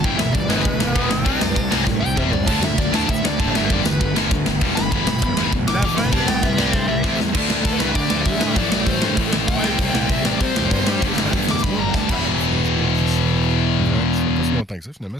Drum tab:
CC |--------|--------|x-------|--------|
RD |x-x-x-x-|x-x-----|--x-x-x-|x-x-x-x-|
HH |--------|--------|--------|--------|
SD |-o-o-o-o|-o-oo---|-o-o-o-o|-o-o-o-o|
T2 |--------|------o-|--------|--------|
FT |--------|-------o|--------|--------|
BD |o-o-o-o-|o-o-o-o-|o-o-o-o-|o-o-o-o-|

CC |--------|--------|x-------|--------|
RD |x-x-x-x-|x-x-----|--------|--------|
HH |--------|--------|--o-o-o-|o-o-o-o-|
SD |-o-o-o-o|-o-oo-oo|-o-o-o-o|-o-o-o-o|
T2 |--------|--------|--------|--------|
FT |--------|--------|--------|--------|
BD |o-o-o-o-|o-o-o-o-|o-o-o-o-|o-o-o-o-|

CC |--------|-------x|--------|--------|
RD |--------|--------|--------|--------|
HH |o-o-o-o-|o-o-----|--------|--------|
SD |-o-o-o-o|-o-oo-o-|--------|--------|
T2 |--------|--------|--------|--------|
FT |--------|--------|--------|--------|
BD |o-o-o-o-|o-o-o-oo|--------|--------|